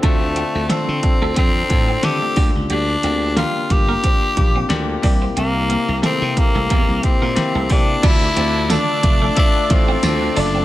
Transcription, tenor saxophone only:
X:1
M:4/4
L:1/16
Q:"Swing 16ths" 1/4=90
K:Dm
V:1 name="Tenor saxophone"
A,4 C4 C4 G3 z | D4 F2 G8 z2 | B,4 C2 B,4 C4 D2 | E4 D4 D2 C4 D2 |]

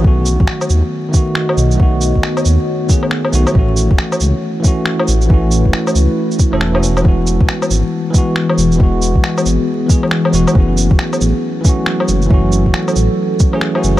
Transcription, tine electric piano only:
X:1
M:4/4
L:1/16
Q:"Swing 16ths" 1/4=137
K:F#dor
V:1 name="Tine electric piano"
[D,A,B,F]8- [D,A,B,F]2 [D,A,B,F]6 | [D,A,B,F]8- [D,A,B,F]2 [D,A,B,G]4 [D,A,B,F]2 | [E,A,CF]8- [E,A,CF]2 [E,A,CF]6 | [E,A,CF]8- [E,A,CF]2 z [E,A,CA]2 [E,A,CF]3 |
[E,G,B,F]8- [E,G,B,F]2 [E,G,B,F]6 | [E,G,B,F]8- [E,G,B,F]2 [E,G,B,G]4 [E,G,B,F]2 | [E,A,CF]8- [E,A,CF]2 [E,A,CF]6 | [E,A,CF]8- [E,A,CF]2 z [E,A,CG]2 [E,A,CF]3 |]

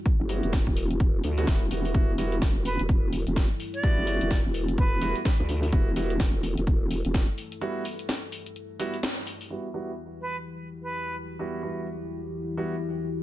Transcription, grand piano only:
X:1
M:4/4
L:1/16
Q:"Swing 16ths" 1/4=127
K:Em
V:1 name="Grand piano"
z2 [G,B,EF]2 z6 z [G,B,EF]2 z [G,B,EF]2 | [G,B,EF] z [G,B,EF] z12 z | [G,B,EF]2 [G,B,EF]2 z6 [G,B,EF] z4 z | [G,B,EF] z [G,B,EF] z12 z |
[G,B,EF]2 z8 [G,B,EF] z4 z | [G,B,EF] z [G,B,EF] z12 z | [G,B,EF]2 [G,B,EF]2 z6 [G,B,EF] z4 z |]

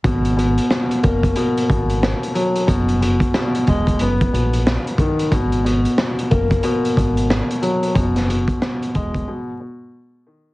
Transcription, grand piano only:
X:1
M:4/4
L:1/8
Q:"Swing 16ths" 1/4=91
K:G#m
V:1 name="Grand piano" clef=bass
B,, B,, B,, A, B,, B,,2 F, | B,, B,, B,, G, B, B,,2 D, | B,, B,, B,, A, B,, B,,2 F, | B,, B,, B,, G, B,, B,,2 D, |]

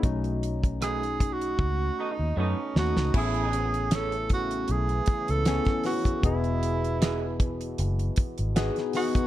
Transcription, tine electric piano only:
X:1
M:4/4
L:1/8
Q:"Swing 16ths" 1/4=78
K:Alyd
V:1 name="Tine electric piano"
[A,CDF]4 z3 [A,CDF] | [B,CEg]4 z2 [B,CEg] [B,CEG] | [B,FGd]4 z2 [B,DFG] [B,DFG] |]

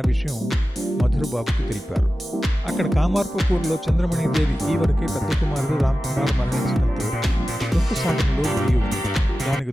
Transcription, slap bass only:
X:1
M:4/4
L:1/16
Q:1/4=125
K:Cmix
V:1 name="Slap bass" clef=bass
z16 | z16 | C,, z C, C, C,, z G,, G,, G,,, z G,, G,, G,,, z C, C, | C,, z C, C, C,, z C, C, B,,, z B,, B,, B,,, z B,, B,, |
C,, z C, C, C,, z G,, G,, G,,, z G,, G,, G,,, z C, C, |]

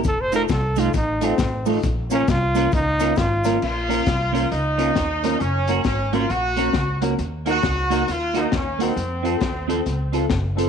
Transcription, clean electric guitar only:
X:1
M:4/4
L:1/8
Q:"Swing" 1/4=134
K:Bbm
V:1 name="Clean electric guitar"
z [=A,EF] z [A,EF] z [A,EF] z [A,EF] | z [B,DF] z [B,DF] z [B,DF] z [B,DF] | z [B,DF] z [B,DF] z [B,DF] z [B,DF] | z [B,DG] z [B,DG] z [B,DG] z [B,DG] |
z [B,EG] z [B,EG] z [B,EG] z [B,EG] | z [CF=A] z [CFA] z [CFA] z [CFA] |]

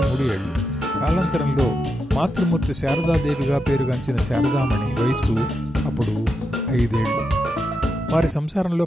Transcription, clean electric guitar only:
X:1
M:4/4
L:1/16
Q:"Swing 16ths" 1/4=115
K:A
V:1 name="Clean electric guitar"
z6 A6 F2 z2 | z6 B6 A2 z2 | z D E =G ^G B, E G z A z6 | z4 z B c d c d e e4- e |]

